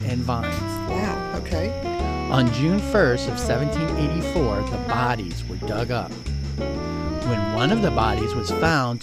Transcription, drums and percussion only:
0.10 ride medium
0.56 hi-hat pedal soft
0.56 ride medium
0.88 kick soft
0.88 ride soft
1.04 ride soft
1.35 kick medium
1.35 ride soft
1.51 hi-hat pedal soft
1.51 ride medium
1.82 snare soft
1.82 ride soft
1.99 ride medium
2.47 hi-hat pedal medium
2.47 ride medium
2.78 ride medium
3.25 snare soft
3.41 hi-hat pedal medium
3.41 ride medium
3.72 kick medium
3.72 ride soft
3.88 ride medium
4.20 snare medium
4.36 hi-hat pedal medium
4.36 ride medium
4.67 ride medium
5.31 hi-hat pedal medium
5.31 ride medium
5.78 ride medium
6.10 snare soft
6.26 hi-hat pedal medium
6.26 ride medium
6.43 snare soft
6.58 snare soft
6.58 ride soft
6.74 snare soft
6.74 ride medium
7.05 kick medium
7.22 hi-hat pedal medium
7.22 ride medium
7.69 ride medium
8.01 ride soft
8.17 hi-hat pedal soft
8.17 high tom soft
8.50 high tom medium
8.65 snare medium

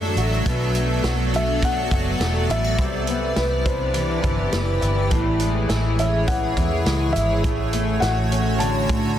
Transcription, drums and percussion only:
0.17 closed hi-hat soft
0.46 kick loud
0.46 closed hi-hat medium
0.75 closed hi-hat medium
1.04 snare loud
1.04 closed hi-hat medium
1.34 closed hi-hat soft
1.62 kick medium
1.62 closed hi-hat medium
1.91 kick medium
1.91 closed hi-hat soft
2.21 snare medium
2.21 closed hi-hat medium
2.50 closed hi-hat soft
2.78 kick loud
2.78 closed hi-hat medium
3.07 closed hi-hat medium
3.36 snare medium
3.36 closed hi-hat medium
3.66 kick medium
3.66 closed hi-hat medium
3.94 closed hi-hat medium
4.24 kick medium
4.24 closed hi-hat soft
4.53 snare medium
4.53 closed hi-hat medium
4.82 closed hi-hat soft
5.11 kick loud
5.11 closed hi-hat medium
5.40 closed hi-hat soft
5.69 snare medium
5.69 closed hi-hat medium
5.99 closed hi-hat soft
6.28 kick medium
6.28 closed hi-hat medium
6.57 kick medium
6.57 closed hi-hat soft
6.86 snare medium
6.86 closed hi-hat medium
7.16 closed hi-hat soft
7.44 kick loud
7.44 closed hi-hat medium
7.73 closed hi-hat medium
8.02 snare medium
8.02 closed hi-hat medium
8.32 closed hi-hat medium
8.60 closed hi-hat medium
8.89 kick medium
8.89 closed hi-hat soft

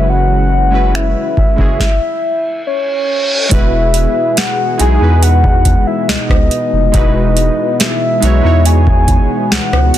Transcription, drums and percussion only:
0.95 finger snap loud
1.37 kick loud
1.58 kick medium
1.80 kick medium
1.80 snare medium
3.51 kick loud
3.51 closed hi-hat medium
3.94 closed hi-hat medium
4.37 snare loud
4.37 closed hi-hat medium
4.79 closed hi-hat medium
5.23 closed hi-hat medium
5.44 kick loud
5.65 kick medium
5.65 closed hi-hat medium
6.09 snare loud
6.29 kick loud
6.29 cross-stick loud
6.51 closed hi-hat medium
6.94 kick loud
6.94 closed hi-hat medium
7.37 closed hi-hat medium
7.80 snare loud
7.80 closed hi-hat medium
8.22 closed hi-hat medium
8.65 closed hi-hat medium
8.87 kick medium
9.08 kick medium
9.08 closed hi-hat medium
9.52 snare loud
9.73 cross-stick loud
9.94 closed hi-hat medium

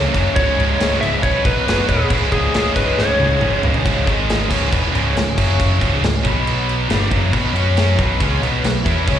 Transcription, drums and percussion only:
0.14 kick medium
0.14 crash medium
0.36 kick loud
0.36 crash medium
0.60 crash medium
0.80 snare loud
0.80 crash medium
1.03 crash medium
1.23 kick loud
1.23 crash medium
1.45 kick loud
1.45 crash medium
1.68 snare loud
1.68 crash medium
1.89 kick medium
1.89 crash medium
2.10 kick loud
2.10 crash medium
2.32 kick medium
2.32 crash medium
2.54 snare loud
2.54 crash medium
2.76 kick loud
2.76 crash medium
2.99 snare medium
3.20 high tom medium
3.31 high tom medium
3.41 mid tom medium
3.63 floor tom loud
3.74 floor tom loud
3.86 kick loud
3.86 crash medium
4.07 kick loud
4.07 crash medium
4.30 snare loud
4.30 crash medium
4.51 kick loud
4.51 crash loud
4.73 kick loud
4.73 crash medium
4.95 crash medium
5.17 snare loud
5.17 crash medium
5.38 kick loud
5.38 crash loud
5.60 kick loud
5.60 crash medium
5.81 kick medium
5.81 crash medium
6.04 snare loud
6.04 crash medium
6.25 kick loud
6.25 crash medium
6.47 crash medium
6.69 crash medium
6.90 snare loud
6.90 crash medium
7.11 kick loud
7.11 crash medium
7.33 kick loud
7.33 crash medium
7.56 crash medium
7.77 snare loud
7.77 crash medium
7.99 kick loud
7.99 crash medium
8.20 kick loud
8.20 crash medium
8.43 crash medium
8.64 snare loud
8.64 crash medium
8.86 kick loud
8.86 crash medium
9.08 kick loud
9.08 crash medium

